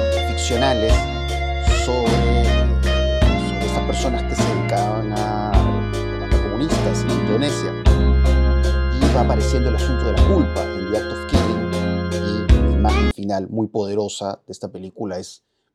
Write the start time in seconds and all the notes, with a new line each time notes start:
Already playing: D#2 F3 C#4 A#4 C#5
0.11 F4 A#4 C#5, closed hi-hat
0.17 F5
0.50 F4 A#4 C#5, closed hi-hat
0.57 D#5
0.89 C#2 A#2 A#3 C#4 F4 A#4 D#5, kick, closed hi-hat
0.94 F5
1.28 F4 A#4 C#5, closed hi-hat
1.67 F4 A#4 C#5, kick, closed hi-hat
1.71 F5
2.05 C2 A#3 C#4 F4 A#4 C#5, snare, closed hi-hat
2.43 A#2 A#3 C#4 F4 A#4 C#5, closed hi-hat
2.49 D#5
2.82 F4 A#4 C#5, snare, closed hi-hat
2.87 D#5
3.21 B1 B2 G#3 D4 F4 G#4 B4 D5, kick, closed hi-hat
3.26 F5
3.59 G#3 D4 F4 G#4 D5, closed hi-hat
3.98 F4 G#4 E5, closed hi-hat
4.37 A#1 G#3 D4 F4 G#4 D5, snare, closed hi-hat
4.75 F4 G#4 D5, closed hi-hat
5.15 F4 G#4 D5, closed hi-hat
5.52 G#1 B2 G#3 D4 F4 G#4 F5, kick, closed hi-hat
5.92 F4 G#4 D5, closed hi-hat
6.30 F4 G#4 D5, kick, closed hi-hat
6.69 A#1 G#3 D4 F4 G#4 D5, snare, closed hi-hat
7.07 B2 G#3 D4 F4 G#4 D5, closed hi-hat
7.47 F4 G#4 D5, closed hi-hat
7.85 C2 F3 G#3 C4 F4 G#4 C5, kick, closed hi-hat
8.24 G#3 C4 F4 G#4 C5, closed hi-hat
8.63 F4 G#4 C5, closed hi-hat
9.01 C#2 G#3 C4 F4 G#4 A#4, snare, closed hi-hat
9.40 F4 G#4 C5, closed hi-hat
9.78 F4 G#4 C5, closed hi-hat
10.16 D#2 F3 G#3 C4 F4 G#4 C5, kick, closed hi-hat
10.55 F4 G#4 C5, closed hi-hat
10.93 F4 G#4 C5, closed hi-hat
11.33 F2 G#3 C4 F4 G#4 C5, snare, closed hi-hat
11.71 F3 G#3 C4 F4 G#4 C5, closed hi-hat
12.10 F4 G#4 C5, closed hi-hat
12.48 C#2 C#3 F3 G#3 B3 C#4 D#4 F4 G#4 B4, kick, closed hi-hat
12.86 G#3 B3 D#4 F4 G#4, closed hi-hat